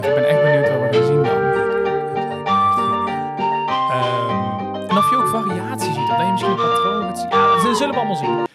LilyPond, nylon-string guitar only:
\new Staff \with { instrumentName = "Nylon-string guitar" } { \time 2/4 \key g \minor \tempo 4 = 99 d8 <a d' fis'>8 a,8 <fis a d'>8 | g,8 <bes d' g'>8 d8 <bes d' g'>8 | g,8 <bes d' g'>8 d8 <bes d' g'>8 | c8 <c' ees' g'>8 g,8 <c' ees' g'>8 |
d8 <a d' fis'>8 a,8 <a d' fis'>8 | bes,8 <bes d' f'>8 f,8 <bes d' f'>8 | g,8 <bes d' g'>8 d8 <bes d' g'>8 | }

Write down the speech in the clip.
Ja. Ik ben echt benieuwd wat we gaan zien dan. Ik ook. Het lijkt me echt geniaal. Ehm, En of je ook variatie ziet, of dat je misschien een patroon gaat zien. Ja, dat zullen we allemaal zien.